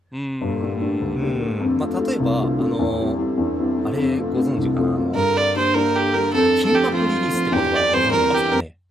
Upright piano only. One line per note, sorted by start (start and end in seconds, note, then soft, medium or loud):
0.41 0.80 G2 medium
0.62 0.80 A#3 soft
0.62 0.80 D4 soft
0.62 0.80 G4 soft
0.81 1.14 A#3 soft
0.81 1.14 D4 soft
0.81 1.14 G4 soft
1.00 1.40 D2 soft
1.21 1.39 A#3 soft
1.21 1.39 D4 soft
1.21 1.39 G4 soft
1.40 1.55 A#3 soft
1.40 1.56 D4 soft
1.40 1.55 G4 soft
1.60 1.99 F2 medium
1.82 1.99 A3 soft
1.82 1.98 C4 soft
1.82 1.99 F4 soft
2.00 2.32 A3 soft
2.00 2.32 C4 soft
2.00 2.33 F4 soft
2.20 2.58 C2 medium
2.41 2.58 A3 soft
2.41 2.58 C4 soft
2.41 2.58 F4 soft
2.59 2.74 A3 soft
2.59 2.74 C4 soft
2.59 2.74 F4 soft
2.79 3.17 E2 medium
3.00 3.17 G3 soft
3.00 3.17 C4 soft
3.00 3.17 E4 soft
3.18 3.50 G3 soft
3.18 3.51 C4 soft
3.18 3.51 E4 soft
3.38 3.76 E2 soft
3.59 3.77 G3 soft
3.59 3.77 C4 soft
3.59 3.77 E4 soft
3.78 3.93 G3 soft
3.78 3.93 C4 soft
3.78 3.93 E4 soft
3.97 4.36 F2 medium
4.18 4.35 A3 soft
4.18 4.36 C4 soft
4.18 4.36 F4 soft
4.37 4.69 A3 soft
4.37 4.69 C4 soft
4.37 4.69 F4 soft
4.57 4.95 C2 medium
4.78 4.95 A3 soft
4.78 4.96 C4 soft
4.78 4.96 F4 soft
4.97 5.11 A3 soft
4.97 5.12 C4 soft
4.97 5.12 F4 soft
5.14 6.29 G2 medium
5.56 5.73 G3 soft
5.56 5.74 A#3 soft
5.56 5.74 D4 soft
5.75 6.12 G3 soft
5.75 6.13 A#3 soft
5.75 6.13 D4 soft
6.14 6.32 G3 soft
6.14 6.32 A#3 soft
6.14 6.32 D4 soft
6.33 7.48 F2 medium
6.72 6.90 F3 soft
6.72 6.91 A3 soft
6.72 6.91 C4 soft
6.92 7.31 F3 soft
6.92 7.31 A3 soft
6.92 7.31 C4 soft
7.33 7.51 F3 soft
7.33 7.51 A3 soft
7.33 7.51 C4 soft
7.52 8.61 E2 medium
7.93 8.10 E3 soft
7.93 8.10 G3 soft
7.93 8.11 C4 soft
8.11 8.50 E3 soft
8.11 8.50 G3 soft
8.11 8.50 C4 soft
8.53 8.61 E3 soft
8.53 8.61 G3 soft
8.53 8.61 C4 soft